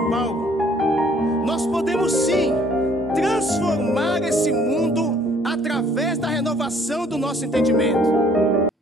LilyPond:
<<
  \new Staff \with { instrumentName = "Upright piano" } { \time 3/4 \key ees \major \tempo 4 = 151 bes''4. aes''8 g''8 bes''8~ | bes''2 bes'8 c''8 | d''8 ees''8 f''4 g''4 | f''8 d''8 c''8 d''8 ees''8 f''8 |
d''2.~ | d''2 r4 | <ees' c''>8 <d' bes'>8 <bes' g''>8 <aes' f''>8 <g' ees''>8 <f' d''>8 | }
  \new Staff \with { instrumentName = "Upright piano" } { \time 3/4 \key ees \major ees,4 <bes g'>4 <ees bes g'>4 | ees,4 <bes g'>4 <ees bes g'>4 | c,4 <c' g'>4 <ees c' g'>4 | aes,4 <c' aes'>4 <ees c' aes'>4 |
bes,4 <bes f'>4 <d bes f'>4 | bes,4 <bes f'>4 <d bes f'>4 | ees,4 <g bes ees'>4 <g bes ees'>4 | }
>>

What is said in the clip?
Paulo, nós podemos sim transformar esse mundo através da renovação do nosso entendimento.